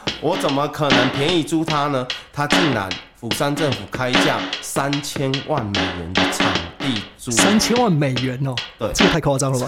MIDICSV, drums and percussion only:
0, 0, Header, 1, 2, 480
1, 0, Start_track
1, 0, Tempo, 810811
1, 43, Time_signature, 4, 2, 24, 8
1, 5415, End_track
2, 0, Start_track
2, 0, Title_t, "Drums"
2, 42, Note_on_c, 9, 36, 106
2, 47, Note_on_c, 9, 42, 86
2, 101, Note_off_c, 9, 36, 0
2, 107, Note_off_c, 9, 42, 0
2, 197, Note_on_c, 9, 38, 36
2, 257, Note_off_c, 9, 38, 0
2, 288, Note_on_c, 9, 42, 60
2, 347, Note_off_c, 9, 42, 0
2, 533, Note_on_c, 9, 42, 89
2, 542, Note_on_c, 9, 38, 122
2, 592, Note_off_c, 9, 42, 0
2, 601, Note_off_c, 9, 38, 0
2, 672, Note_on_c, 9, 38, 41
2, 731, Note_off_c, 9, 38, 0
2, 761, Note_on_c, 9, 36, 90
2, 762, Note_on_c, 9, 42, 73
2, 821, Note_off_c, 9, 36, 0
2, 821, Note_off_c, 9, 42, 0
2, 995, Note_on_c, 9, 36, 90
2, 1007, Note_on_c, 9, 42, 80
2, 1054, Note_off_c, 9, 36, 0
2, 1067, Note_off_c, 9, 42, 0
2, 1243, Note_on_c, 9, 42, 78
2, 1302, Note_off_c, 9, 42, 0
2, 1483, Note_on_c, 9, 42, 98
2, 1493, Note_on_c, 9, 38, 123
2, 1542, Note_off_c, 9, 42, 0
2, 1553, Note_off_c, 9, 38, 0
2, 1614, Note_on_c, 9, 36, 94
2, 1673, Note_off_c, 9, 36, 0
2, 1723, Note_on_c, 9, 42, 76
2, 1782, Note_off_c, 9, 42, 0
2, 1960, Note_on_c, 9, 36, 106
2, 1961, Note_on_c, 9, 42, 86
2, 2019, Note_off_c, 9, 36, 0
2, 2020, Note_off_c, 9, 42, 0
2, 2112, Note_on_c, 9, 38, 35
2, 2171, Note_off_c, 9, 38, 0
2, 2201, Note_on_c, 9, 36, 80
2, 2203, Note_on_c, 9, 42, 66
2, 2260, Note_off_c, 9, 36, 0
2, 2262, Note_off_c, 9, 42, 0
2, 2335, Note_on_c, 9, 36, 92
2, 2394, Note_off_c, 9, 36, 0
2, 2448, Note_on_c, 9, 42, 84
2, 2456, Note_on_c, 9, 38, 121
2, 2507, Note_off_c, 9, 42, 0
2, 2515, Note_off_c, 9, 38, 0
2, 2590, Note_on_c, 9, 38, 40
2, 2649, Note_off_c, 9, 38, 0
2, 2680, Note_on_c, 9, 42, 75
2, 2739, Note_off_c, 9, 42, 0
2, 2819, Note_on_c, 9, 36, 89
2, 2878, Note_off_c, 9, 36, 0
2, 2918, Note_on_c, 9, 42, 78
2, 2977, Note_off_c, 9, 42, 0
2, 3055, Note_on_c, 9, 36, 85
2, 3114, Note_off_c, 9, 36, 0
2, 3159, Note_on_c, 9, 42, 76
2, 3218, Note_off_c, 9, 42, 0
2, 3301, Note_on_c, 9, 36, 89
2, 3360, Note_off_c, 9, 36, 0
2, 3401, Note_on_c, 9, 42, 86
2, 3413, Note_on_c, 9, 38, 59
2, 3460, Note_off_c, 9, 42, 0
2, 3472, Note_off_c, 9, 38, 0
2, 3643, Note_on_c, 9, 42, 77
2, 3654, Note_on_c, 9, 38, 100
2, 3702, Note_off_c, 9, 42, 0
2, 3713, Note_off_c, 9, 38, 0
2, 3789, Note_on_c, 9, 38, 90
2, 3848, Note_off_c, 9, 38, 0
2, 3879, Note_on_c, 9, 36, 109
2, 3879, Note_on_c, 9, 42, 86
2, 3938, Note_off_c, 9, 36, 0
2, 3938, Note_off_c, 9, 42, 0
2, 4027, Note_on_c, 9, 38, 37
2, 4086, Note_off_c, 9, 38, 0
2, 4120, Note_on_c, 9, 42, 60
2, 4179, Note_off_c, 9, 42, 0
2, 4365, Note_on_c, 9, 42, 86
2, 4373, Note_on_c, 9, 38, 127
2, 4424, Note_off_c, 9, 42, 0
2, 4432, Note_off_c, 9, 38, 0
2, 4503, Note_on_c, 9, 38, 38
2, 4562, Note_off_c, 9, 38, 0
2, 4593, Note_on_c, 9, 42, 73
2, 4599, Note_on_c, 9, 36, 90
2, 4652, Note_off_c, 9, 42, 0
2, 4658, Note_off_c, 9, 36, 0
2, 4833, Note_on_c, 9, 36, 86
2, 4838, Note_on_c, 9, 42, 79
2, 4892, Note_off_c, 9, 36, 0
2, 4897, Note_off_c, 9, 42, 0
2, 5076, Note_on_c, 9, 42, 80
2, 5135, Note_off_c, 9, 42, 0
2, 5321, Note_on_c, 9, 42, 92
2, 5331, Note_on_c, 9, 38, 118
2, 5380, Note_off_c, 9, 42, 0
2, 5390, Note_off_c, 9, 38, 0
2, 5415, End_track
0, 0, End_of_file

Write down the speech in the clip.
我怎么可能便宜租他呢？他竟然釜山政府开价三千万美元的场地租，三千万美元哦，对这个太夸张了吧？